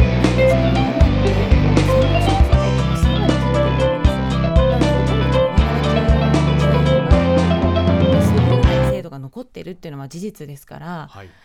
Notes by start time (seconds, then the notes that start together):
0.00 B1 C3 G3 C4 E4 B4, kick
0.12 A4
0.24 C4 E4 B4, snare, ride
0.29 G3
0.38 C5
0.49 C3 G3 C4 E5, ride
0.54 E4
0.63 F5
0.75 G3 C4 E4 G5, ride
0.88 E5
1.00 G1 G2 D3 F3 B3 D4 D5, kick, ride
1.13 C5
1.25 F3 B3 D4 G4, ride
1.39 A4
1.51 G1 D3 F3 B3 D4 B4, kick, ride
1.63 A4
1.76 F3 B3 D4 B4, snare, ride
1.89 C5
2.01 D3 F3 B3 D4 E5, ride
2.14 F5
2.26 F3 B3 D4 G5, snare
2.40 E5, kick
2.52 C2 C3 D5, kick, crash
2.65 B4
2.77 E3 D5, closed hi-hat
2.91 E5
3.03 C2 B3 C5, kick, closed hi-hat
3.16 E5
3.29 D4 D5, snare, closed hi-hat
3.42 B4
3.54 E4 D5, closed hi-hat
3.67 B4
3.79 D4 C5, closed hi-hat
3.92 B4
4.05 C2 C3 D5, kick, closed hi-hat
4.19 B4
4.30 E3 D5, closed hi-hat
4.44 E5
4.56 C2 B3 C5, kick, closed hi-hat
4.70 E5
4.81 D4 D5, snare, closed hi-hat
4.94 B4
5.07 E4 D5, closed hi-hat
5.21 B4
5.32 D4 C5, closed hi-hat
5.47 B4
5.57 D2 D3 F3 A3 D5, kick, closed hi-hat
5.61 A3 C4 D4 E4
5.71 B4
5.84 A3 D5, closed hi-hat
5.97 E5
6.09 D2 C4 C5, kick, closed hi-hat
6.22 E5
6.34 E4 D5, snare, closed hi-hat
6.48 B4
6.60 E4 D5, closed hi-hat
6.74 B4
6.86 E4 C5, closed hi-hat
6.99 B4
7.10 F2 C3 F3 G#3 C4 D5, kick, snare
7.25 C5
7.37 F3 D5, snare
7.50 E5
7.62 F2 C5, high tom
7.76 E5
7.87 G2 D5, mid tom
8.00 C5, mid tom
8.12 G#2 D5, mid tom
8.24 B4, floor tom
8.37 B2 C5, floor tom
8.50 B4, floor tom
8.62 C2 C3 E3 G3 B3 C4 E4 C5, kick, crash
8.67 D4 E4